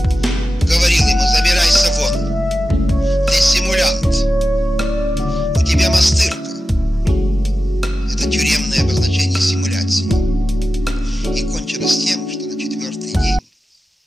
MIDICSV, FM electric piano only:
0, 0, Header, 1, 2, 480
1, 0, Start_track
1, 0, Key_signature, 3, "minor"
1, 0, Tempo, 759494
1, 629, Time_signature, 4, 2, 24, 8
1, 8461, End_track
2, 0, Start_track
2, 0, Title_t, "FM electric piano"
2, 0, Program_c, 0, 5
2, 0, Control_c, 0, 64, 127
2, 0, Note_on_c, 0, 47, 76
2, 0, Note_on_c, 0, 52, 67
2, 0, Note_on_c, 0, 56, 70
2, 0, Note_on_c, 0, 57, 65
2, 0, Note_on_c, 0, 61, 84
2, 617, Note_on_c, 0, 49, 69
2, 624, Note_on_c, 0, 54, 62
2, 630, Note_off_c, 0, 56, 0
2, 630, Note_on_c, 0, 56, 66
2, 636, Note_off_c, 0, 57, 0
2, 636, Note_on_c, 0, 57, 61
2, 638, Control_c, 0, 64, 0
2, 640, Note_off_c, 0, 52, 0
2, 642, Note_on_c, 0, 64, 75
2, 643, Note_off_c, 0, 47, 0
2, 643, Note_off_c, 0, 61, 0
2, 746, Control_c, 0, 64, 127
2, 1263, Note_off_c, 0, 49, 0
2, 1266, Note_off_c, 0, 54, 0
2, 1269, Note_off_c, 0, 56, 0
2, 1272, Note_off_c, 0, 57, 0
2, 1275, Note_off_c, 0, 64, 0
2, 1338, Note_on_c, 0, 49, 70
2, 1344, Note_on_c, 0, 54, 62
2, 1350, Note_on_c, 0, 56, 59
2, 1356, Note_on_c, 0, 57, 61
2, 1362, Note_on_c, 0, 64, 72
2, 1663, Note_off_c, 0, 49, 0
2, 1666, Note_off_c, 0, 54, 0
2, 1669, Note_off_c, 0, 56, 0
2, 1673, Note_off_c, 0, 57, 0
2, 1675, Note_off_c, 0, 64, 0
2, 1699, Note_on_c, 0, 49, 75
2, 1705, Note_on_c, 0, 54, 67
2, 1711, Note_on_c, 0, 56, 66
2, 1717, Note_on_c, 0, 57, 68
2, 1724, Note_on_c, 0, 61, 80
2, 2451, Note_off_c, 0, 49, 0
2, 2453, Note_off_c, 0, 54, 0
2, 2457, Note_off_c, 0, 56, 0
2, 2460, Note_off_c, 0, 57, 0
2, 2463, Note_off_c, 0, 61, 0
2, 2539, Note_on_c, 0, 50, 72
2, 2546, Note_on_c, 0, 54, 64
2, 2551, Note_on_c, 0, 57, 63
2, 2558, Control_c, 0, 64, 0
2, 2558, Note_on_c, 0, 61, 63
2, 2564, Note_on_c, 0, 64, 77
2, 2670, Control_c, 0, 64, 127
2, 3184, Note_off_c, 0, 50, 0
2, 3188, Note_off_c, 0, 54, 0
2, 3190, Note_off_c, 0, 57, 0
2, 3193, Note_off_c, 0, 61, 0
2, 3197, Note_off_c, 0, 64, 0
2, 3259, Note_on_c, 0, 50, 68
2, 3265, Note_on_c, 0, 54, 62
2, 3271, Note_on_c, 0, 57, 64
2, 3277, Note_on_c, 0, 49, 63
2, 3283, Note_on_c, 0, 66, 76
2, 3584, Note_off_c, 0, 50, 0
2, 3587, Note_off_c, 0, 54, 0
2, 3590, Note_off_c, 0, 57, 0
2, 3593, Note_off_c, 0, 49, 0
2, 3596, Note_off_c, 0, 66, 0
2, 3620, Note_on_c, 0, 50, 78
2, 3627, Note_on_c, 0, 54, 69
2, 3632, Note_on_c, 0, 57, 65
2, 3639, Note_on_c, 0, 61, 69
2, 3644, Note_on_c, 0, 64, 83
2, 4371, Note_off_c, 0, 50, 0
2, 4374, Note_off_c, 0, 54, 0
2, 4377, Note_off_c, 0, 57, 0
2, 4381, Note_off_c, 0, 61, 0
2, 4383, Note_off_c, 0, 64, 0
2, 4457, Note_on_c, 0, 52, 84
2, 4463, Note_on_c, 0, 56, 79
2, 4470, Note_on_c, 0, 57, 72
2, 4475, Note_on_c, 0, 61, 75
2, 4478, Control_c, 0, 64, 0
2, 4482, Note_on_c, 0, 66, 88
2, 4603, Control_c, 0, 64, 127
2, 5103, Note_off_c, 0, 52, 0
2, 5106, Note_off_c, 0, 56, 0
2, 5110, Note_off_c, 0, 57, 0
2, 5112, Note_off_c, 0, 61, 0
2, 5116, Note_off_c, 0, 66, 0
2, 5178, Note_on_c, 0, 52, 83
2, 5185, Note_on_c, 0, 56, 78
2, 5190, Note_on_c, 0, 57, 75
2, 5197, Note_on_c, 0, 61, 74
2, 5202, Note_on_c, 0, 66, 90
2, 5503, Note_off_c, 0, 52, 0
2, 5507, Note_off_c, 0, 56, 0
2, 5510, Note_off_c, 0, 57, 0
2, 5513, Note_off_c, 0, 61, 0
2, 5516, Note_off_c, 0, 66, 0
2, 5537, Note_on_c, 0, 52, 85
2, 5543, Note_on_c, 0, 56, 80
2, 5549, Note_on_c, 0, 57, 84
2, 5555, Note_on_c, 0, 61, 81
2, 5561, Note_on_c, 0, 66, 98
2, 6289, Note_off_c, 0, 52, 0
2, 6293, Note_off_c, 0, 56, 0
2, 6296, Note_off_c, 0, 57, 0
2, 6299, Note_off_c, 0, 61, 0
2, 6302, Note_off_c, 0, 66, 0
2, 6377, Note_on_c, 0, 52, 85
2, 6384, Note_on_c, 0, 57, 72
2, 6390, Note_on_c, 0, 61, 75
2, 6396, Control_c, 0, 64, 0
2, 6396, Note_on_c, 0, 62, 78
2, 6403, Note_on_c, 0, 66, 90
2, 6522, Control_c, 0, 64, 127
2, 7023, Note_off_c, 0, 52, 0
2, 7026, Note_off_c, 0, 57, 0
2, 7030, Note_off_c, 0, 61, 0
2, 7033, Note_off_c, 0, 62, 0
2, 7036, Note_off_c, 0, 66, 0
2, 7098, Note_on_c, 0, 52, 81
2, 7104, Note_on_c, 0, 57, 79
2, 7110, Note_on_c, 0, 61, 77
2, 7117, Note_on_c, 0, 62, 76
2, 7123, Note_on_c, 0, 66, 89
2, 7423, Note_off_c, 0, 52, 0
2, 7427, Note_off_c, 0, 57, 0
2, 7429, Note_off_c, 0, 61, 0
2, 7433, Note_off_c, 0, 62, 0
2, 7436, Note_off_c, 0, 66, 0
2, 7459, Note_on_c, 0, 52, 87
2, 7464, Note_on_c, 0, 57, 84
2, 7470, Note_on_c, 0, 61, 81
2, 7476, Note_on_c, 0, 62, 84
2, 7483, Note_on_c, 0, 66, 94
2, 8210, Note_off_c, 0, 52, 0
2, 8213, Note_off_c, 0, 57, 0
2, 8216, Note_off_c, 0, 61, 0
2, 8219, Note_off_c, 0, 62, 0
2, 8223, Note_off_c, 0, 66, 0
2, 8298, Note_on_c, 0, 54, 67
2, 8304, Note_on_c, 0, 57, 63
2, 8310, Note_on_c, 0, 49, 63
2, 8316, Control_c, 0, 64, 0
2, 8316, Note_on_c, 0, 64, 66
2, 8323, Note_on_c, 0, 68, 77
2, 8424, Control_c, 0, 64, 127
2, 8461, Note_off_c, 0, 49, 0
2, 8461, Note_off_c, 0, 54, 0
2, 8461, Note_off_c, 0, 57, 0
2, 8461, Note_off_c, 0, 64, 0
2, 8461, Note_off_c, 0, 68, 0
2, 8461, End_track
0, 0, End_of_file